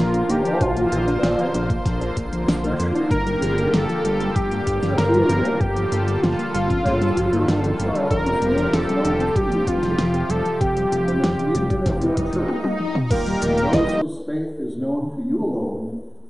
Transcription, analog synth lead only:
0, 0, Header, 1, 2, 480
1, 0, Start_track
1, 0, Key_signature, -2, "minor"
1, 0, Tempo, 625000
1, 467, Time_signature, 4, 2, 24, 8
1, 10767, End_track
2, 0, Start_track
2, 0, Title_t, "Analog synth lead"
2, 0, Program_c, 0, 81
2, 0, Note_on_c, 0, 65, 99
2, 233, Note_on_c, 0, 67, 96
2, 244, Note_off_c, 0, 65, 0
2, 475, Note_on_c, 0, 65, 92
2, 486, Note_off_c, 0, 67, 0
2, 1431, Note_off_c, 0, 65, 0
2, 2387, Note_on_c, 0, 70, 113
2, 2863, Note_on_c, 0, 69, 112
2, 2874, Note_off_c, 0, 70, 0
2, 3342, Note_on_c, 0, 67, 106
2, 3353, Note_off_c, 0, 69, 0
2, 3818, Note_off_c, 0, 67, 0
2, 3823, Note_on_c, 0, 70, 113
2, 4302, Note_on_c, 0, 67, 100
2, 4314, Note_off_c, 0, 70, 0
2, 4780, Note_on_c, 0, 65, 91
2, 4792, Note_off_c, 0, 67, 0
2, 5020, Note_off_c, 0, 65, 0
2, 5025, Note_on_c, 0, 65, 91
2, 5955, Note_off_c, 0, 65, 0
2, 6226, Note_on_c, 0, 70, 124
2, 6705, Note_on_c, 0, 69, 106
2, 6716, Note_off_c, 0, 70, 0
2, 7185, Note_on_c, 0, 67, 107
2, 7197, Note_off_c, 0, 69, 0
2, 7428, Note_on_c, 0, 65, 101
2, 7439, Note_off_c, 0, 67, 0
2, 7908, Note_on_c, 0, 69, 100
2, 7920, Note_off_c, 0, 65, 0
2, 8141, Note_off_c, 0, 69, 0
2, 8146, Note_on_c, 0, 67, 97
2, 9556, Note_off_c, 0, 67, 0
2, 10069, Note_on_c, 0, 70, 112
2, 10548, Note_on_c, 0, 75, 116
2, 10560, Note_off_c, 0, 70, 0
2, 10767, Note_off_c, 0, 75, 0
2, 10767, End_track
0, 0, End_of_file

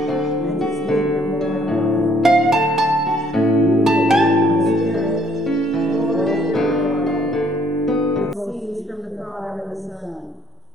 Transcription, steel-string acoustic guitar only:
0, 0, Header, 1, 2, 480
1, 0, Start_track
1, 0, Tempo, 807103
1, 46, Time_signature, 4, 2, 24, 8
1, 4954, End_track
2, 0, Start_track
2, 0, Title_t, "Steel-string acoustic guitar"
2, 0, Program_c, 0, 25
2, 0, Note_on_c, 0, 50, 65
2, 0, Note_on_c, 0, 54, 57
2, 47, Note_on_c, 0, 38, 80
2, 52, Note_on_c, 0, 60, 64
2, 362, Note_on_c, 0, 66, 65
2, 518, Note_off_c, 0, 50, 0
2, 525, Note_on_c, 0, 50, 60
2, 831, Note_off_c, 0, 54, 0
2, 838, Note_on_c, 0, 54, 60
2, 998, Note_on_c, 0, 45, 61
2, 1321, Note_off_c, 0, 60, 0
2, 1328, Note_on_c, 0, 60, 63
2, 1482, Note_off_c, 0, 45, 0
2, 1486, Note_off_c, 0, 50, 0
2, 1495, Note_on_c, 0, 50, 61
2, 1800, Note_off_c, 0, 66, 0
2, 1823, Note_on_c, 0, 66, 64
2, 1951, Note_off_c, 0, 60, 0
2, 1958, Note_off_c, 0, 66, 0
2, 1966, Note_off_c, 0, 54, 0
2, 1967, Note_off_c, 0, 38, 0
2, 1970, Note_off_c, 0, 50, 0
2, 1982, Note_on_c, 0, 45, 73
2, 1986, Note_on_c, 0, 61, 61
2, 2297, Note_on_c, 0, 67, 65
2, 2457, Note_on_c, 0, 52, 59
2, 2770, Note_on_c, 0, 57, 58
2, 2935, Note_off_c, 0, 45, 0
2, 2938, Note_on_c, 0, 40, 59
2, 3240, Note_off_c, 0, 61, 0
2, 3248, Note_on_c, 0, 61, 61
2, 3403, Note_off_c, 0, 52, 0
2, 3410, Note_on_c, 0, 52, 58
2, 3719, Note_off_c, 0, 67, 0
2, 3726, Note_on_c, 0, 67, 66
2, 3868, Note_off_c, 0, 52, 0
2, 3869, Note_off_c, 0, 67, 0
2, 3870, Note_off_c, 0, 61, 0
2, 3872, Note_off_c, 0, 40, 0
2, 3872, Note_off_c, 0, 57, 0
2, 3887, Note_on_c, 0, 43, 79
2, 3893, Note_on_c, 0, 50, 64
2, 3897, Note_on_c, 0, 59, 66
2, 3899, Note_on_c, 0, 62, 63
2, 3903, Note_on_c, 0, 65, 72
2, 4193, Note_off_c, 0, 65, 0
2, 4200, Note_on_c, 0, 65, 62
2, 4351, Note_off_c, 0, 50, 0
2, 4358, Note_on_c, 0, 50, 65
2, 4677, Note_off_c, 0, 59, 0
2, 4685, Note_on_c, 0, 59, 59
2, 4844, Note_off_c, 0, 50, 0
2, 4851, Note_on_c, 0, 50, 63
2, 4954, Note_off_c, 0, 43, 0
2, 4954, Note_off_c, 0, 50, 0
2, 4954, Note_off_c, 0, 59, 0
2, 4954, Note_off_c, 0, 62, 0
2, 4954, Note_off_c, 0, 65, 0
2, 4954, End_track
0, 0, End_of_file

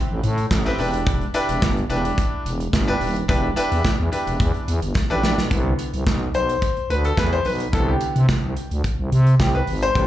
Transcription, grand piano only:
0, 0, Header, 1, 2, 480
1, 0, Start_track
1, 0, Tempo, 555556
1, 921, Time_signature, 4, 2, 24, 8
1, 8697, End_track
2, 0, Start_track
2, 0, Title_t, "Grand piano"
2, 0, Program_c, 0, 0
2, 0, Note_on_c, 0, 60, 85
2, 0, Note_on_c, 0, 64, 74
2, 0, Note_on_c, 0, 67, 80
2, 0, Note_on_c, 0, 71, 89
2, 236, Note_off_c, 0, 60, 0
2, 238, Note_off_c, 0, 64, 0
2, 239, Note_off_c, 0, 67, 0
2, 240, Note_off_c, 0, 71, 0
2, 566, Note_on_c, 0, 60, 105
2, 569, Note_on_c, 0, 64, 96
2, 571, Note_on_c, 0, 67, 101
2, 574, Note_on_c, 0, 71, 108
2, 670, Note_off_c, 0, 64, 0
2, 672, Note_off_c, 0, 67, 0
2, 675, Note_off_c, 0, 71, 0
2, 680, Note_off_c, 0, 60, 0
2, 682, Note_on_c, 0, 62, 92
2, 683, Note_on_c, 0, 64, 76
2, 685, Note_on_c, 0, 67, 82
2, 688, Note_on_c, 0, 71, 97
2, 1071, Note_off_c, 0, 62, 0
2, 1072, Note_off_c, 0, 64, 0
2, 1073, Note_off_c, 0, 67, 0
2, 1074, Note_off_c, 0, 71, 0
2, 1160, Note_on_c, 0, 62, 115
2, 1160, Note_on_c, 0, 64, 106
2, 1163, Note_on_c, 0, 67, 96
2, 1165, Note_on_c, 0, 71, 125
2, 1457, Note_off_c, 0, 62, 0
2, 1457, Note_off_c, 0, 64, 0
2, 1459, Note_off_c, 0, 67, 0
2, 1460, Note_off_c, 0, 71, 0
2, 1638, Note_on_c, 0, 62, 98
2, 1639, Note_on_c, 0, 64, 75
2, 1642, Note_on_c, 0, 67, 82
2, 1646, Note_on_c, 0, 71, 100
2, 2155, Note_off_c, 0, 62, 0
2, 2156, Note_off_c, 0, 64, 0
2, 2158, Note_off_c, 0, 67, 0
2, 2160, Note_off_c, 0, 71, 0
2, 2485, Note_on_c, 0, 62, 95
2, 2486, Note_on_c, 0, 64, 87
2, 2489, Note_on_c, 0, 67, 89
2, 2490, Note_on_c, 0, 71, 118
2, 2705, Note_off_c, 0, 62, 0
2, 2706, Note_off_c, 0, 64, 0
2, 2708, Note_off_c, 0, 67, 0
2, 2708, Note_off_c, 0, 71, 0
2, 2836, Note_on_c, 0, 62, 98
2, 2838, Note_on_c, 0, 64, 92
2, 2841, Note_on_c, 0, 67, 89
2, 2843, Note_on_c, 0, 71, 114
2, 2991, Note_off_c, 0, 62, 0
2, 2992, Note_off_c, 0, 64, 0
2, 2993, Note_off_c, 0, 67, 0
2, 2995, Note_off_c, 0, 71, 0
2, 3077, Note_on_c, 0, 62, 107
2, 3080, Note_on_c, 0, 64, 102
2, 3082, Note_on_c, 0, 67, 102
2, 3086, Note_on_c, 0, 71, 127
2, 3376, Note_off_c, 0, 62, 0
2, 3377, Note_off_c, 0, 64, 0
2, 3378, Note_off_c, 0, 67, 0
2, 3380, Note_off_c, 0, 71, 0
2, 3558, Note_on_c, 0, 62, 84
2, 3558, Note_on_c, 0, 64, 76
2, 3562, Note_on_c, 0, 67, 88
2, 3565, Note_on_c, 0, 71, 100
2, 4075, Note_off_c, 0, 62, 0
2, 4076, Note_off_c, 0, 64, 0
2, 4078, Note_off_c, 0, 67, 0
2, 4079, Note_off_c, 0, 71, 0
2, 4406, Note_on_c, 0, 62, 101
2, 4408, Note_on_c, 0, 64, 83
2, 4410, Note_on_c, 0, 67, 92
2, 4413, Note_on_c, 0, 71, 108
2, 4626, Note_off_c, 0, 62, 0
2, 4627, Note_off_c, 0, 64, 0
2, 4628, Note_off_c, 0, 67, 0
2, 4629, Note_off_c, 0, 71, 0
2, 4755, Note_on_c, 0, 50, 50
2, 4761, Note_on_c, 0, 52, 50
2, 4765, Note_on_c, 0, 59, 56
2, 5082, Note_off_c, 0, 50, 0
2, 5085, Note_off_c, 0, 52, 0
2, 5088, Note_off_c, 0, 59, 0
2, 5485, Note_on_c, 0, 72, 99
2, 5964, Note_on_c, 0, 71, 87
2, 5977, Note_off_c, 0, 72, 0
2, 6091, Note_on_c, 0, 69, 86
2, 6094, Note_off_c, 0, 71, 0
2, 6206, Note_off_c, 0, 69, 0
2, 6207, Note_on_c, 0, 71, 98
2, 6330, Note_on_c, 0, 72, 90
2, 6335, Note_off_c, 0, 71, 0
2, 6434, Note_off_c, 0, 72, 0
2, 6444, Note_on_c, 0, 71, 81
2, 6677, Note_on_c, 0, 50, 54
2, 6682, Note_on_c, 0, 52, 52
2, 6686, Note_on_c, 0, 59, 59
2, 6689, Note_on_c, 0, 69, 85
2, 6690, Note_off_c, 0, 71, 0
2, 6812, Note_on_c, 0, 67, 73
2, 6816, Note_off_c, 0, 69, 0
2, 7364, Note_off_c, 0, 50, 0
2, 7367, Note_off_c, 0, 52, 0
2, 7369, Note_off_c, 0, 59, 0
2, 7495, Note_off_c, 0, 67, 0
2, 8127, Note_on_c, 0, 67, 77
2, 8251, Note_on_c, 0, 71, 76
2, 8255, Note_off_c, 0, 67, 0
2, 8489, Note_on_c, 0, 72, 111
2, 8497, Note_off_c, 0, 71, 0
2, 8593, Note_on_c, 0, 48, 52
2, 8598, Note_on_c, 0, 55, 49
2, 8604, Note_on_c, 0, 59, 59
2, 8697, Note_off_c, 0, 48, 0
2, 8697, Note_off_c, 0, 55, 0
2, 8697, Note_off_c, 0, 59, 0
2, 8697, Note_off_c, 0, 72, 0
2, 8697, End_track
0, 0, End_of_file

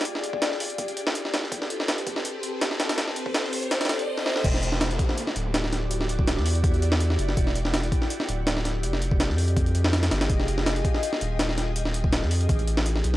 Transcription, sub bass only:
0, 0, Header, 1, 2, 480
1, 0, Start_track
1, 0, Tempo, 365854
1, 70, Time_signature, 4, 2, 24, 8
1, 17275, End_track
2, 0, Start_track
2, 0, Title_t, "Sub bass"
2, 0, Program_c, 0, 38
2, 5831, Note_on_c, 0, 28, 102
2, 6532, Note_off_c, 0, 28, 0
2, 7026, Note_on_c, 0, 26, 88
2, 8360, Note_on_c, 0, 40, 83
2, 8380, Note_off_c, 0, 26, 0
2, 9413, Note_off_c, 0, 40, 0
2, 9427, Note_on_c, 0, 30, 104
2, 9646, Note_off_c, 0, 30, 0
2, 9669, Note_on_c, 0, 28, 100
2, 10371, Note_off_c, 0, 28, 0
2, 10871, Note_on_c, 0, 26, 94
2, 11588, Note_on_c, 0, 29, 82
2, 11608, Note_off_c, 0, 26, 0
2, 12196, Note_on_c, 0, 41, 84
2, 12215, Note_off_c, 0, 29, 0
2, 13251, Note_off_c, 0, 41, 0
2, 13271, Note_on_c, 0, 31, 105
2, 13488, Note_off_c, 0, 31, 0
2, 13510, Note_on_c, 0, 29, 99
2, 14212, Note_off_c, 0, 29, 0
2, 14710, Note_on_c, 0, 27, 86
2, 16038, Note_on_c, 0, 41, 82
2, 16058, Note_off_c, 0, 27, 0
2, 16372, Note_off_c, 0, 41, 0
2, 16392, Note_on_c, 0, 33, 85
2, 17093, Note_off_c, 0, 33, 0
2, 17113, Note_on_c, 0, 35, 107
2, 17275, Note_off_c, 0, 35, 0
2, 17275, End_track
0, 0, End_of_file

